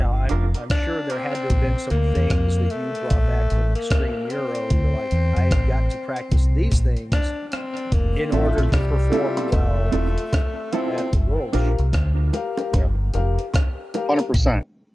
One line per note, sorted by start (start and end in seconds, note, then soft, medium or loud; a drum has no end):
0.00 0.26 G1 medium
0.29 0.53 F1 medium
0.29 0.44 D4 medium
0.29 0.44 F4 medium
0.29 0.45 A#4 medium
0.29 closed hi-hat medium
0.54 0.62 D4 soft
0.54 0.62 F4 medium
0.54 0.62 A#4 medium
0.54 closed hi-hat medium
0.70 1.13 D4 loud
0.70 kick loud
0.70 cross-stick loud
0.70 closed hi-hat medium
1.10 1.90 C4 loud
1.10 1.24 D4 medium
1.10 1.25 F4 medium
1.10 1.25 A#4 medium
1.10 closed hi-hat medium
1.35 1.43 D4 medium
1.35 1.42 F4 medium
1.35 1.42 A#4 medium
1.35 closed hi-hat medium
1.50 1.73 A#1 loud
1.50 kick loud
1.50 closed hi-hat loud
1.90 2.13 D2 medium
1.90 2.04 A#3 medium
1.90 2.72 A#3 loud
1.90 2.05 D4 medium
1.90 2.05 A4 medium
1.90 closed hi-hat medium
2.15 2.29 E2 medium
2.15 closed hi-hat soft
2.30 2.67 F2 medium
2.30 kick loud
2.30 cross-stick loud
2.30 closed hi-hat medium
2.70 3.75 A3 medium
2.70 closed hi-hat medium
2.95 closed hi-hat medium
3.10 3.47 A#1 medium
3.10 kick loud
3.10 closed hi-hat medium
3.50 3.74 A1 medium
3.50 closed hi-hat medium
3.75 4.33 A#3 medium
3.75 closed hi-hat medium
3.90 kick loud
3.90 cross-stick loud
3.90 closed hi-hat medium
4.30 6.72 C4 medium
4.30 closed hi-hat medium
4.55 closed hi-hat medium
4.70 4.94 D2 loud
4.70 kick loud
4.70 closed hi-hat loud
5.11 5.34 E2 medium
5.11 closed hi-hat medium
5.37 5.50 F2 medium
5.37 closed hi-hat soft
5.51 5.88 A1 medium
5.51 kick loud
5.51 cross-stick loud
5.51 closed hi-hat medium
5.91 closed hi-hat medium
6.16 closed hi-hat medium
6.32 6.68 C2 medium
6.32 kick loud
6.32 closed hi-hat medium
6.72 6.94 A#1 medium
6.72 kick medium
6.72 closed hi-hat medium
6.97 closed hi-hat soft
7.12 7.48 D4 medium
7.12 kick loud
7.12 cross-stick loud
7.12 closed hi-hat medium
7.48 7.54 D4 medium
7.48 closed hi-hat medium
7.53 7.95 C4 medium
7.53 cross-stick medium
7.77 closed hi-hat soft
7.92 8.15 F1 loud
7.92 8.34 A#3 medium
7.92 kick loud
7.92 closed hi-hat loud
8.32 8.55 A1 medium
8.32 8.74 A3 medium
8.32 8.46 C4 medium
8.32 8.47 E4 medium
8.32 8.58 F4 medium
8.32 8.59 A4 medium
8.32 8.47 A4 medium
8.32 8.59 E5 loud
8.32 closed hi-hat medium
8.56 8.71 A#1 medium
8.56 8.64 C4 soft
8.56 8.64 E4 medium
8.56 8.63 A4 medium
8.56 closed hi-hat soft
8.72 9.09 C2 medium
8.72 9.52 G3 medium
8.72 kick loud
8.72 cross-stick loud
8.72 closed hi-hat medium
9.12 9.26 C4 medium
9.12 9.27 E4 medium
9.12 9.36 F4 medium
9.12 9.37 A4 medium
9.12 9.27 A4 medium
9.12 9.38 E5 loud
9.12 closed hi-hat medium
9.12 low bongo medium
9.37 9.45 C4 medium
9.37 9.44 E4 medium
9.37 9.55 F4 medium
9.37 9.44 A4 medium
9.37 9.55 A4 medium
9.37 9.55 E5 medium
9.37 closed hi-hat medium
9.37 high bongo medium
9.52 9.89 F1 medium
9.52 10.75 A3 medium
9.52 kick loud
9.52 closed hi-hat medium
9.52 high bongo medium
9.92 10.15 E1 medium
9.92 10.06 C4 medium
9.92 10.07 E4 medium
9.92 10.19 F4 medium
9.92 10.07 A4 medium
9.92 10.17 A4 medium
9.92 10.17 E5 loud
9.92 closed hi-hat medium
10.18 10.24 A4 soft
10.18 10.24 E5 soft
10.18 closed hi-hat medium
10.33 kick loud
10.33 cross-stick loud
10.33 closed hi-hat medium
10.33 high bongo medium
10.73 10.87 C4 medium
10.73 11.13 C4 medium
10.73 10.87 E4 medium
10.73 10.99 F4 medium
10.73 10.99 A4 medium
10.73 10.88 A4 medium
10.73 10.99 E5 loud
10.73 closed hi-hat medium
10.73 low bongo medium
10.98 11.06 C4 medium
10.98 11.05 E4 medium
10.98 11.04 A4 medium
10.98 closed hi-hat medium
11.13 11.36 G1 loud
11.13 kick loud
11.13 closed hi-hat loud
11.53 11.76 A#1 medium
11.53 11.67 D4 medium
11.53 11.67 F4 medium
11.53 11.79 G4 medium
11.53 11.79 A#4 medium
11.53 11.68 A#4 medium
11.53 11.80 F5 loud
11.53 closed hi-hat medium
11.79 11.92 C2 medium
11.79 closed hi-hat soft
11.93 12.30 D2 loud
11.93 kick loud
11.93 cross-stick loud
11.93 closed hi-hat medium
12.33 12.57 G4 medium
12.33 12.57 A#4 medium
12.33 12.58 F5 loud
12.33 closed hi-hat medium
12.33 low bongo medium
12.57 12.76 G4 medium
12.57 12.76 A#4 medium
12.57 12.76 F5 medium
12.57 closed hi-hat medium
12.57 high bongo medium
12.73 13.10 G1 medium
12.73 kick loud
12.73 closed hi-hat medium
12.73 high bongo medium
13.13 13.37 F1 medium
13.13 13.40 G4 medium
13.13 13.38 A#4 medium
13.13 13.38 F5 loud
13.13 closed hi-hat medium
13.39 13.45 A#4 soft
13.39 13.45 F5 soft
13.39 closed hi-hat soft
13.54 kick loud
13.54 cross-stick loud
13.54 closed hi-hat medium
13.54 high bongo medium
13.94 14.20 G4 medium
13.94 14.20 A#4 medium
13.94 14.21 F5 loud
13.94 closed hi-hat medium
13.94 low bongo medium
14.19 closed hi-hat soft
14.34 14.57 A#1 loud
14.34 kick loud
14.34 closed hi-hat medium